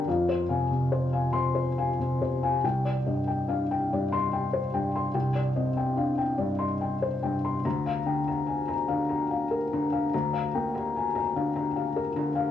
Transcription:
<<
  \new Staff \with { instrumentName = "Felt piano" } { \time 6/8 \key c \minor \tempo 4. = 48 << { r4. c'''8 r4 | r4. r16 c'''8 r8. | r2. | bes''8 r2 r8 |
r2. | } \\ { f''16 c''16 <f'' aes''>16 c16 c''16 <f'' aes''>16 r16 c''16 <f'' aes''>16 c16 c''16 <f'' aes''>16 | g''16 d''16 ees''16 g''16 f''16 g''16 d''8 g''16 c''16 g''16 c'''16 | g''16 d''16 ees''16 g''16 f''16 g''16 d''16 c'''16 g''16 c''16 g''16 c'''16 | r16 f''16 g''16 bes''16 aes''16 bes''16 f''16 bes''16 f''16 bes'16 bes''16 f''16 |
bes''16 f''16 g''16 bes''16 aes''16 bes''16 f''16 bes''16 f''16 bes'16 bes''16 f''16 | } >> }
  \new Staff \with { instrumentName = "Felt piano" } { \clef bass \time 6/8 \key c \minor f,8 c4 c4 c8 | c,8 g,8 d'8 g,4 g,8 | c,8 c'8 d'8 g,4 g,8 | d,8 d4 d4 d8 |
d,8 bes4 d4 d8 | }
>>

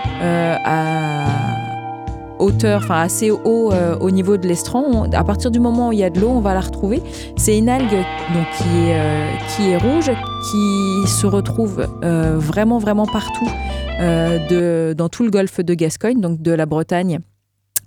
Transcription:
<<
  \new Staff \with { instrumentName = "Lead electric guitar" } { \time 12/8 \key c \major \tempo 4. = 49 <bes' g''>8 g''2. r2 r8 | r2. r8 <bes' g''>8 <bes' g''>8 <bes' g''>8 <bes' g''>8 <bes' g''>8 | <b' g''>8 d'''2. r8 b''16 a''16 g''16 d''16 e''16 d''16 d''8 | }
  \new Staff \with { instrumentName = "Tonewheel organ" } { \time 12/8 \key c \major <d' e' bes'>1. | <bes d' e'>1. | <a b f'>1. | }
  \new Staff \with { instrumentName = "Fingered electric bass" } { \clef bass \time 12/8 \key c \major c4. bes,4. a,4. g,4. | e,4. c,4. bes,,4. aes,,4. | g,,4. a,,4. b,,4. c,4. | }
  \new DrumStaff \with { instrumentName = "Drums" } \drummode { \time 12/8 <hh bd>4 hh8 <hh sn>4 <hh bd>8 <hh bd>4 hh8 <hh sn>4 hh8 | <hh bd>4 hh8 <hh sn>4 <hh bd>8 <hh bd>4 hh8 <hh sn>4 <hh sn>8 | <hh bd>4 hh8 <hh sn>4 <hh bd>8 <hh bd>4 hh8 <hh sn>4 hh8 | }
>>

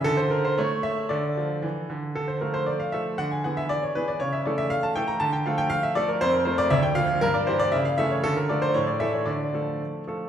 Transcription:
<<
  \new Staff \with { instrumentName = "Grand piano" } { \time 2/4 \key d \minor \tempo 4 = 117 << { a'16 c''16 bes'16 c''16 cis''8 e''8 | d''4 r4 | a'16 c''16 bes'16 c''16 d''16 f''16 e''8 | fis''16 gis''16 fis''16 e''16 d''16 cis''16 b'16 d''16 |
cis''16 e''16 d''16 e''16 f''16 a''16 g''16 bes''16 | a''16 g''16 f''16 g''16 f''16 e''16 d''16 bes'16 | c''16 bes'16 c''16 d''16 e''16 g''16 f''8 | bes'16 d''16 c''16 d''16 e''16 f''16 e''16 cis''16 |
a'16 bes'16 d''16 c''16 cis''16 d''16 e''16 cis''16 | d''4 r4 | } \\ { r2 | a'2 | r2 | r2 |
r2 | r2 | r2 | r2 |
r2 | r2 | } >> }
  \new Staff \with { instrumentName = "Grand piano" } { \time 2/4 \key d \minor d4 a4 | d8 f8 e8 d8 | d8 <f a a'>4 <f a a'>8 | d8 <e b gis'>4 <e b gis'>8 |
cis8 <e a a'>4 <e a a'>8 | d8 <f a a'>4 <f a a'>8 | f,8 <f a f'>8 d,8 <f bes f'>8 | g,8 <e bes g'>8 cis8 <e a a'>8 |
d8 <f a a'>8 a,8 <e a a'>8 | d8 <f a a'>4 <f a a'>8 | }
>>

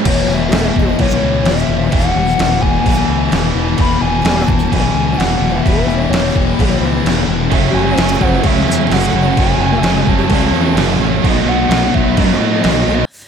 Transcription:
<<
  \new Staff \with { instrumentName = "Soft synth lead" } { \time 4/4 \key e \major \tempo 4 = 129 cis''8 e''4 dis''8 cis''4 e''4 | fis''4. gis''4. r4 | b''8 gis''4 a''8 gis''4 fis''4 | e''4 cis''4 r2 |
e''8 gis''4 fis''8 e''4 fis''4 | gis''4. a''4. r4 | dis''8 fis''4 e''8 dis''2 | }
  \new Staff \with { instrumentName = "Overdriven electric guitar" } { \time 4/4 \key e \major r1 | r1 | r1 | r1 |
<fis, cis fis a cis'>8 <fis a cis'>8 <fis, cis fis a cis'>8 <fis a cis'>8 <cis fis a cis'>8 <fis a cis'>8 <fis, cis fis a cis'>8 <fis a cis'>8 | <fis, cis fis a cis'>8 <fis a cis'>8 <fis, cis fis a cis'>8 <fis a cis'>8 <cis fis a cis'>8 <fis a cis'>8 <fis, cis fis a cis'>8 <fis a cis'>8 | <b, fis a dis'>8 <fis a dis'>8 <b, fis a dis'>8 <fis a dis'>8 <b, fis a dis'>8 <fis a dis'>8 <b, fis a dis'>8 <fis a dis'>8 | }
  \new Staff \with { instrumentName = "Distorted electric guitar" } { \clef bass \time 4/4 \key e \major <e, b, e>8 <b, e>8 <e, b, e>8 <b, e>4. <e, b, e>8 <b, e>8 | <e, b, e>8 <b, e>8 <e, b, e>8 <b, e>4. <e, b, e>8 <b, e>8 | <e, b, e>8 <b, e>8 <e, b, e>8 <b, e>4. <e, b, e>8 <b, e>8 | <e, b, e>8 <b, e>8 <e, b, e>8 <b, e>4. <e, b, e>8 <b, e>8 |
<fis, cis fis>8 <cis fis>8 <fis, cis fis>8 <cis fis>4. <fis, cis fis>8 <cis fis>8 | <fis, cis fis>8 <cis fis>8 <fis, cis fis>8 <cis fis>4. <fis, cis fis>8 <cis fis>8 | <b, fis b>8 <fis b>8 <b, fis b>8 <fis b>4. <b, fis b>8 <fis b>8 | }
  \new Staff \with { instrumentName = "Distorted electric guitar" } { \clef bass \time 4/4 \key e \major <e, b, e>2 <e, b, e>2 | <e, b, e>2 <e, b, e>2 | <e, b, e>2 <e, b, e>2 | <e, b, e>2 <e, b, e>2 |
<fis, cis fis>2 <fis, cis fis>2 | <fis, cis fis>2 <fis, cis fis>2 | <b, fis b>2 <b, fis b>2 | }
  \new Staff \with { instrumentName = "Fingered electric bass" } { \clef bass \time 4/4 \key e \major e,,8 e,,8 e,,8 e,,8 b,,8 cis,8 e,,8 e,,8 | e,,8 e,,8 e,,8 e,,8 b,,8 cis,8 e,,8 e,,8 | e,,8 e,,8 e,,8 e,,8 b,,8 cis,8 e,,8 e,,8 | e,,8 e,,8 e,,8 e,,8 b,,8 cis,8 e,,8 e,,8 |
fis,,8 fis,,8 fis,,8 fis,,8 cis,8 e,8 fis,,8 fis,,8 | fis,,8 fis,,8 fis,,8 fis,,8 cis,8 e,8 fis,,8 a,,8 | b,,8 b,,8 b,,8 b,,8 fis,8 a,8 b,,8 b,,8 | }
  \new DrumStaff \with { instrumentName = "Drums" } \drummode { \time 4/4 <cymc bd>4 <cymc sn>8 bd8 <cymc bd>4 <cymc sn>4 | <cymc bd>4 <cymc sn>8 bd8 <cymc bd>4 <cymc sn>4 | <cymc bd>4 <cymc sn>8 bd8 <cymc bd>4 <cymc sn>4 | <cymc bd>4 <cymc sn>8 bd8 <cymc bd>4 <cymc sn>4 |
<cymc bd>4 <cymc sn>8 bd8 <cymc bd>4 <cymc sn>4 | <cymc bd>4 <cymc sn>8 bd8 <cymc bd>4 <cymc sn>4 | <cymc bd>4 <cymc sn>8 bd8 <cymc bd>4 <cymc sn>4 | }
>>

